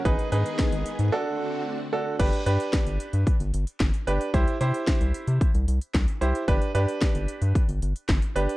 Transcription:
0.05 analog synth bass G#1, string machine D#3 G#3 B3 G#4, grand piano D#4 G#4 B4, kick, closed hi-hat
0.19 closed hi-hat
0.32 analog synth bass G#2, grand piano D#4 G#4 B4, closed hi-hat
0.46 closed hi-hat
0.59 kick, snare, closed hi-hat
0.72 analog synth bass G#1, closed hi-hat
0.86 closed hi-hat
0.99 analog synth bass G#2, closed hi-hat
1.12 string machine D3 A3 C4 F#4, grand piano D4 F#4 A4
1.93 grand piano D4 F#4 A4
2.19 analog synth bass G1, grand piano D4 G4 B4, kick, closed hi-hat, crash
2.33 closed hi-hat
2.46 analog synth bass G2, grand piano D4 G4 B4, closed hi-hat
2.60 closed hi-hat
2.73 kick, snare, closed hi-hat
2.86 analog synth bass G1, closed hi-hat
3.00 closed hi-hat
3.13 analog synth bass G2, closed hi-hat
3.27 kick, closed hi-hat
3.40 analog synth bass G1, closed hi-hat
3.54 analog synth bass G1, closed hi-hat
3.67 closed hi-hat
3.80 analog synth bass G1, kick, snare, clap, closed hi-hat
3.94 closed hi-hat
4.07 analog synth bass G1, grand piano D4 G4 B4, closed hi-hat
4.21 closed hi-hat
4.34 analog synth bass C2, grand piano E4 G4 C5, kick, closed hi-hat
4.47 closed hi-hat
4.61 analog synth bass C3, grand piano E4 G4 C5, closed hi-hat
4.74 closed hi-hat
4.87 kick, snare, closed hi-hat
5.01 analog synth bass C2, closed hi-hat
5.14 closed hi-hat
5.27 analog synth bass C3, closed hi-hat
5.41 kick, closed hi-hat
5.54 analog synth bass C2, closed hi-hat
5.68 analog synth bass C2, closed hi-hat
5.81 closed hi-hat
5.94 analog synth bass C2, kick, snare, clap, closed hi-hat
6.08 closed hi-hat
6.21 analog synth bass C2, grand piano E4 G4 C5, closed hi-hat
6.35 closed hi-hat
6.48 analog synth bass G1, grand piano D4 G4 B4, kick, closed hi-hat
6.62 closed hi-hat
6.75 analog synth bass G2, grand piano D4 G4 B4, closed hi-hat
6.88 closed hi-hat
7.01 kick, snare, closed hi-hat
7.15 analog synth bass G1, closed hi-hat
7.28 closed hi-hat
7.42 analog synth bass G2, closed hi-hat
7.55 kick, closed hi-hat
7.69 analog synth bass G1, closed hi-hat
7.82 analog synth bass G1, closed hi-hat
7.96 closed hi-hat
8.09 analog synth bass G1, kick, snare, clap, closed hi-hat
8.22 closed hi-hat
8.36 analog synth bass G1, grand piano D4 G4 B4, closed hi-hat
8.49 closed hi-hat

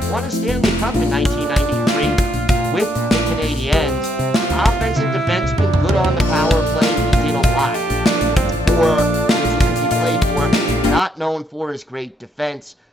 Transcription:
Already playing: fm electric piano F3 A3 C4 E5, tenor saxophone C4
0.01 fretless electric bass F2, closed hi-hat
0.17 closed hi-hat
0.32 fm electric piano F3 A3 C4 E4, closed hi-hat
0.48 fretless electric bass F1, closed hi-hat
0.63 fretless electric bass F1, snare
0.79 closed hi-hat
0.93 fretless electric bass A#1, fm electric piano A3 A#3 D4 F4, open hi-hat
1.10 closed hi-hat
1.25 tenor saxophone D4, kick, closed hi-hat
1.41 closed hi-hat
1.56 kick, closed hi-hat
1.72 fretless electric bass A#2, closed hi-hat
1.87 tenor saxophone F4, snare
2.03 fretless electric bass D2, closed hi-hat
2.18 kick, closed hi-hat
2.33 fretless electric bass A#1, closed hi-hat
2.49 fretless electric bass A#2, tenor saxophone F4, kick, closed hi-hat
2.64 closed hi-hat
2.80 tenor saxophone D4, closed hi-hat
2.95 fretless electric bass A#2, closed hi-hat
3.11 fretless electric bass A#1, snare
3.26 closed hi-hat
3.42 fretless electric bass A#1, open hi-hat
3.57 closed hi-hat
3.72 fretless electric bass C2, fm electric piano G3 C4 G4 E5, tenor saxophone C4, kick, closed hi-hat
3.88 closed hi-hat
4.04 closed hi-hat
4.19 fretless electric bass C3, closed hi-hat
4.34 tenor saxophone F4, snare
4.50 fretless electric bass D2, closed hi-hat
4.65 kick, closed hi-hat
4.81 fretless electric bass C2, closed hi-hat
4.96 fretless electric bass C3, tenor saxophone E4, high tom
5.27 mid tom
5.43 fretless electric bass C2
5.58 tenor saxophone D4, muted fretless electric bass stroke, mid tom
5.74 fretless electric bass C2, mid tom
5.83 tenor saxophone D4
5.89 fretless electric bass C3, tenor saxophone C4, floor tom
6.05 floor tom
6.19 fretless electric bass A#1, analog polysynth F3 D4 A4, fm electric piano A#3 D4 F4 A4, tenor saxophone D4, string machine D5 F5 A5, kick, crash, cowbell
6.35 closed hi-hat
6.51 fretless electric bass A#1, kick, closed hi-hat, cowbell
6.66 closed hi-hat
6.82 tenor saxophone F4, snare, cowbell
6.97 fretless electric bass A#1, closed hi-hat
7.13 fretless electric bass A#2, tenor saxophone F4, kick, closed hi-hat
7.28 closed hi-hat
7.43 fretless electric bass A#2, tenor saxophone F4, kick, closed hi-hat, cowbell
7.59 closed hi-hat
7.74 tenor saxophone G4, closed hi-hat, cowbell
7.90 fretless electric bass A#1, closed hi-hat
8.05 tenor saxophone D4, snare, cowbell
8.21 fretless electric bass A#1, closed hi-hat
8.36 fretless electric bass G1, tenor saxophone C4, kick, closed hi-hat
8.52 fretless electric bass A1, closed hi-hat
8.66 fretless electric bass A#1, fm electric piano A#3 D4 F4 A4, tenor saxophone D4, kick, closed hi-hat, cowbell
8.83 closed hi-hat
8.98 fretless electric bass A#1, closed hi-hat, cowbell
9.14 closed hi-hat
9.29 tenor saxophone F4, snare, cowbell
9.45 fretless electric bass A#1, closed hi-hat
9.60 fretless electric bass A#2, tenor saxophone F4, kick, closed hi-hat
9.76 closed hi-hat
9.91 fretless electric bass A#2, tenor saxophone F4, closed hi-hat, cowbell
10.06 closed hi-hat
10.22 tenor saxophone G4, kick, closed hi-hat, cowbell
10.37 fretless electric bass A#1, closed hi-hat
10.53 snare, cowbell
10.68 fretless electric bass A#1, closed hi-hat
10.83 fretless electric bass G1, analog polysynth G3 A#3 F4, fm electric piano A#3 D4 F4 G4, string machine G4, closed hi-hat

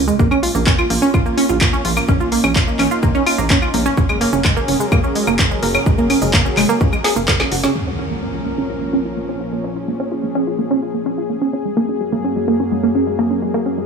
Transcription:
Already playing: analog synth bass C#2
0.08 synth arpeggio sound G#3, shaker
0.19 analog synth bass A#1, synth arpeggio sound A#3, analog synth pad A#3 C#4 F4, kick, shaker
0.31 synth arpeggio sound C#4, claves, shaker
0.43 synth arpeggio sound F4, open hi-hat
0.55 analog synth bass A#1, synth arpeggio sound A#3, shaker
0.67 synth arpeggio sound C#4, kick, clap, shaker
0.78 synth arpeggio sound F4, claves, shaker
0.90 analog synth bass A#1, synth arpeggio sound A#3, open hi-hat
1.02 synth arpeggio sound C#4, shaker
1.14 analog synth bass F1, synth arpeggio sound F4, kick, claves, shaker
1.26 synth arpeggio sound A#3, shaker
1.37 synth arpeggio sound C#4, open hi-hat
1.49 analog synth bass A#1, synth arpeggio sound F4, shaker
1.61 synth arpeggio sound A#3, kick, clap, claves, shaker
1.73 synth arpeggio sound C#4, shaker
1.85 analog synth bass A#1, synth arpeggio sound F4, open hi-hat
1.97 synth arpeggio sound A#3, claves, shaker
2.08 analog synth bass A#1, synth arpeggio sound C#4, analog synth pad D#4, kick, shaker
2.20 synth arpeggio sound F4, shaker
2.32 synth arpeggio sound A#3, open hi-hat
2.44 analog synth bass A#1, synth arpeggio sound C#4, claves, shaker
2.56 synth arpeggio sound F4, kick, clap, shaker
2.67 synth arpeggio sound A#3, shaker
2.79 analog synth bass A#1, synth arpeggio sound C#4, clap, open hi-hat, claves
2.91 synth arpeggio sound F4, shaker
3.03 analog synth bass F1, synth arpeggio sound A#3, kick, shaker
3.15 synth arpeggio sound C#4, shaker
3.26 synth arpeggio sound F4, open hi-hat, claves
3.38 analog synth bass A#1, synth arpeggio sound A#3, shaker
3.50 synth arpeggio sound C#4, kick, clap, shaker
3.62 synth arpeggio sound F4, claves, shaker
3.74 analog synth bass A#1, synth arpeggio sound A#3, open hi-hat
3.86 synth arpeggio sound C#4, shaker
3.97 analog synth bass F#1, analog synth pad F#3 G#4 A#4, synth arpeggio sound C#4, kick, shaker
4.09 synth arpeggio sound G#3, claves, shaker
4.21 synth arpeggio sound A#3, open hi-hat
4.33 analog synth bass F#1, synth arpeggio sound C#4, shaker
4.45 synth arpeggio sound G#3, kick, clap, claves, shaker
4.56 synth arpeggio sound A#3, shaker
4.68 analog synth bass F#1, synth arpeggio sound C#4, open hi-hat
4.80 synth arpeggio sound G#3, shaker
4.92 analog synth bass C#2, synth arpeggio sound A#3, kick, claves, shaker
5.04 synth arpeggio sound C#4, shaker
5.15 synth arpeggio sound G#3, open hi-hat
5.27 analog synth bass F#1, synth arpeggio sound A#3, claves, shaker
5.39 synth arpeggio sound C#4, kick, clap, shaker
5.51 synth arpeggio sound G#3, shaker
5.63 analog synth bass F#1, synth arpeggio sound A#3, open hi-hat
5.75 synth arpeggio sound C#4, claves, shaker
5.86 analog synth bass F#1, synth arpeggio sound G#3, kick, shaker
5.98 synth arpeggio sound A#3, shaker
6.10 synth arpeggio sound C#4, open hi-hat, claves
6.22 analog synth bass F#1, synth arpeggio sound G#3, open hi-hat, shaker
6.33 synth arpeggio sound A#3, kick, clap, shaker
6.45 synth arpeggio sound C#4, shaker
6.57 analog synth bass F#1, synth arpeggio sound G#3, clap, open hi-hat, claves
6.69 synth arpeggio sound A#3, shaker
6.81 analog synth bass C#2, synth arpeggio sound C#4, kick, shaker
6.93 synth arpeggio sound G#3, claves, shaker
7.04 synth arpeggio sound G#4, snare, open hi-hat
7.16 analog synth bass F#1, synth arpeggio sound A#3, shaker
7.28 synth arpeggio sound A#4, kick, snare, clap, shaker
7.40 synth arpeggio sound C#4, snare, claves, shaker
7.52 analog synth bass F#1, synth arpeggio sound F#4, open hi-hat
7.64 synth arpeggio sound C#4, snare, shaker
7.75 analog synth pad A#2 F3 C#4 A#4, synth arpeggio sound A#3, impact
7.87 synth arpeggio sound C#4
7.99 synth arpeggio sound F4
8.11 synth arpeggio sound A#3
8.23 synth arpeggio sound C#4
8.35 synth arpeggio sound F4
8.46 synth arpeggio sound A#3
8.58 synth arpeggio sound C#4
8.70 synth arpeggio sound F4
8.82 synth arpeggio sound A#3
8.93 synth arpeggio sound C#4
9.05 synth arpeggio sound F4
9.17 synth arpeggio sound A#3
9.29 synth arpeggio sound C#4
9.41 synth arpeggio sound F4
9.53 synth arpeggio sound A#3
9.64 synth arpeggio sound C#4, analog synth pad G#4
9.76 synth arpeggio sound F4
9.88 synth arpeggio sound A#3
10.00 synth arpeggio sound C#4
10.12 synth arpeggio sound F4
10.24 synth arpeggio sound A#3
10.35 synth arpeggio sound C#4
10.47 synth arpeggio sound F4
10.59 synth arpeggio sound A#3
10.71 synth arpeggio sound C#4
10.83 synth arpeggio sound F4
10.94 synth arpeggio sound A#3
11.06 synth arpeggio sound C#4
11.18 synth arpeggio sound F4
11.30 synth arpeggio sound A#3
11.41 synth arpeggio sound C#4
11.53 analog synth pad F#2 F#3 A#3, synth arpeggio sound C#4
11.65 synth arpeggio sound G#3
11.77 synth arpeggio sound A#3
11.89 synth arpeggio sound C#4
12.01 synth arpeggio sound G#3
12.12 synth arpeggio sound A#3
12.24 synth arpeggio sound C#4
12.36 synth arpeggio sound G#3
12.48 synth arpeggio sound A#3
12.60 synth arpeggio sound C#4
12.72 synth arpeggio sound G#3
12.83 synth arpeggio sound A#3
12.95 synth arpeggio sound C#4
13.07 synth arpeggio sound G#3
13.19 synth arpeggio sound A#3
13.31 synth arpeggio sound C#4
13.42 synth arpeggio sound G#3
13.54 synth arpeggio sound A#3
13.66 synth arpeggio sound C#4
13.78 synth arpeggio sound G#3

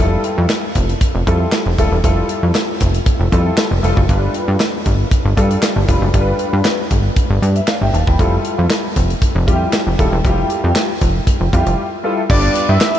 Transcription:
0.00 analog synth bass F1, grand piano G3 E4 F4 A4
0.24 closed hi-hat
0.38 analog synth bass F2
0.50 snare, clap, closed hi-hat
0.75 analog synth bass F1, kick, closed hi-hat
0.89 closed hi-hat
1.01 kick, closed hi-hat
1.15 analog synth bass F1
1.26 analog synth bass F2, grand piano G3 E4 F4 A4, kick, closed hi-hat
1.52 snare, clap, closed hi-hat
1.66 analog synth bass F1
1.78 analog synth bass D#1, grand piano G3 E4 F4 A4, kick, closed hi-hat
1.92 analog synth bass E1
2.03 analog synth bass F1, grand piano G3 E4 F4 A4, kick, closed hi-hat
2.29 closed hi-hat
2.43 analog synth bass F2
2.55 snare, clap, closed hi-hat
2.81 analog synth bass F1, kick, closed hi-hat
2.94 closed hi-hat
3.06 kick, closed hi-hat
3.20 analog synth bass F1
3.32 analog synth bass F2, grand piano G3 E4 F4 A4, kick, closed hi-hat
3.57 snare, clap, closed hi-hat
3.71 analog synth bass F1
3.83 analog synth bass F1, grand piano G3 E4 F4 A4, closed hi-hat
3.97 analog synth bass F#1, kick
4.09 analog synth bass G1, grand piano G3 D4 F4 B4, kick, closed hi-hat
4.34 closed hi-hat
4.48 analog synth bass G2
4.60 snare, clap, closed hi-hat
4.86 analog synth bass G1, kick, closed hi-hat
5.11 kick, closed hi-hat
5.25 analog synth bass G1
5.36 analog synth bass G2, grand piano G3 D4 F4 A4, kick, closed hi-hat
5.51 closed hi-hat
5.62 snare, clap, closed hi-hat
5.76 analog synth bass G1
5.88 analog synth bass F1, grand piano G3 D4 F4 B4, kick, closed hi-hat
6.02 analog synth bass F#1
6.14 analog synth bass G1, grand piano G3 D4 F4 A4, kick, closed hi-hat
6.21 grand piano B4
6.39 closed hi-hat
6.53 analog synth bass G2
6.65 snare, clap, closed hi-hat
6.91 analog synth bass G1, kick, closed hi-hat
7.16 kick, closed hi-hat
7.30 analog synth bass G1
7.42 analog synth bass G2, grand piano B4 D5, closed hi-hat
7.56 grand piano E5, closed hi-hat
7.67 grand piano D5 F5, snare, clap, closed hi-hat
7.81 analog synth bass G1, grand piano E5 G5
7.93 analog synth bass D#1, grand piano F5 A5, closed hi-hat
8.07 analog synth bass E1, grand piano G5 B5, kick
8.19 analog synth bass F1, grand piano G3 E4 F4 A4, kick, closed hi-hat
8.45 closed hi-hat
8.59 analog synth bass F2
8.70 snare, clap, closed hi-hat
8.96 analog synth bass F1, kick, closed hi-hat
9.10 closed hi-hat
9.22 kick, closed hi-hat
9.35 analog synth bass F1
9.47 analog synth bass F2, grand piano G3 E4 F4 G4, kick, closed hi-hat
9.73 snare, clap, closed hi-hat
9.87 analog synth bass F1
9.98 analog synth bass D#1, grand piano G3 E4 F4 A4, kick, closed hi-hat
10.12 analog synth bass E1
10.24 analog synth bass F1, grand piano G3 E4 F4 G4, kick, closed hi-hat
10.50 closed hi-hat
10.64 analog synth bass F2
10.76 snare, clap, closed hi-hat
11.01 analog synth bass F1, kick, closed hi-hat
11.27 kick, closed hi-hat
11.41 analog synth bass F1
11.53 analog synth bass F2, grand piano G3 E4 F4 G4, kick, closed hi-hat
11.67 analog synth bass F1, closed hi-hat
12.03 grand piano G3 E4 F4 A4
12.29 analog synth bass G1, grand piano G3 B3 D4 F4 B4, analog synth lead D5, kick, crash
12.55 closed hi-hat
12.69 analog synth bass G2, analog synth lead E5
12.81 snare, clap, closed hi-hat
12.95 closed hi-hat

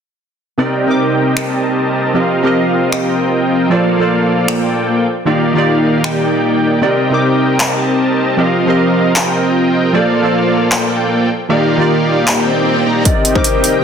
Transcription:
0.58 synth keys C3 C4 D#4 A#4 D5, supersaw synth C4 G4 A#4 D#5 G5
0.87 synth keys C3 C4 D#4 A#4
0.91 synth keys D6
1.37 supersaw synth C4 G4 A#4 A5, finger snap
2.14 synth keys F3 C4 G4 A#4 D#5, supersaw synth C4 F4 A#4 D#5 F5
2.43 synth keys F3 C4 G4 A#4 D#5
2.92 supersaw synth C4 F4 D#5 G5, finger snap
3.70 synth keys F3 F4 A4 C5 D5, supersaw synth A#3 F4 A4 D5 F5
3.98 synth keys F3 F4 A4 C5 D5
4.48 supersaw synth A#3 F4 A4 G5, finger snap
5.25 synth keys D#3 D#4 F4 G4 D5, supersaw synth A#3 D#4 G4 D5 F5
5.54 synth keys D#3 D#4 F4 G4
5.58 synth keys D5
6.04 finger snap
6.81 synth keys C3 C4 D#4 A#4 D5, supersaw synth C4 G4 A#4 D#5 G5
7.10 synth keys C3 C4 D#4 A#4 D6
7.60 finger snap, clap
8.37 synth keys F3 C4 G4 A#4 D#5, supersaw synth C4 F4 A#4 D#5 F5
8.66 synth keys F3 C4 G4 A#4
8.70 synth keys D#5
9.16 supersaw synth F4 A#4, finger snap, clap
9.93 synth keys F3 F4 A4 C5 D5, supersaw synth A#3 F4 A4 D5 F5
10.22 synth keys F3 F4 A4 C5
10.26 synth keys D5
10.72 supersaw synth A#3 F4 A4 D5 G5, finger snap, clap
11.49 synth keys D#3 D#4 F4 G4 D5, supersaw synth A#3 D#4 G4 D5 F5
11.78 synth keys D#3 D#4 F4 G4
11.82 synth keys D5
12.28 supersaw synth A#3 D#4 G4 D5 G5, finger snap, clap, swell
12.86 supersaw synth A#3 D#4 G4 D5 A#5
13.04 synth keys C3 C4 D#4 A#4 D5, ambient pad D#3 C4 G4 A#4, kalimba D#5, kick, closed hi-hat, riser
13.25 closed hi-hat
13.34 synth keys C3 C4 D#4 A#4 D6, kalimba C5, kick
13.44 closed hi-hat
13.64 closed hi-hat

